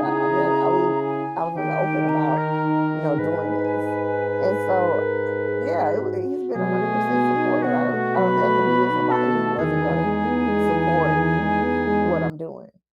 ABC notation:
X:1
M:6/8
L:1/16
Q:3/8=39
K:B
V:1 name="Flute"
a4 g2 =g2 a2 z2 | g6 z6 | g4 f2 b4 =a2 | g12 |]
V:2 name="Clarinet"
G4 z2 A6 | B8- B z3 | F12 | D12 |]
V:3 name="Oboe"
G4- G z =G3 A3 | B8- B3 z | G4 F2 B4 =A2 | G12 |]
V:4 name="French horn"
E4- E z D6 | D6 A2 G2 F2 | F, =A, B, D B, A, F, A, B, D B, A, | D, E, G, B, G, E, D, E, G, B, G, E, |]
V:5 name="Bassoon" clef=bass
C,4 z2 D,6 | G,,8- G,,2 z2 | B,,12 | E,,12 |]